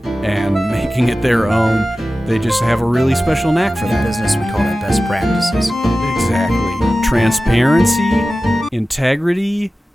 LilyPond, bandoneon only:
\new Staff \with { instrumentName = "Bandoneon" } { \time 3/4 \key c \mixolydian \tempo 4 = 187 r4. e''4. | r4. f''4. | r4. c''4 r8 | e''8 f''2 aes''8~ |
aes''4. g''8 aes''4 | g''4 f''4 ees''8 c'''8~ | c'''4. bes''8 c'''4 | bes''4 a''4 g''8 bes''8~ |
bes''4. a''8 bes''8 d'''8 | }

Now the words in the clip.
and making it their own. They just have a really special knack for In that. business, we call that best practices. Exactly. Transparency, integrity.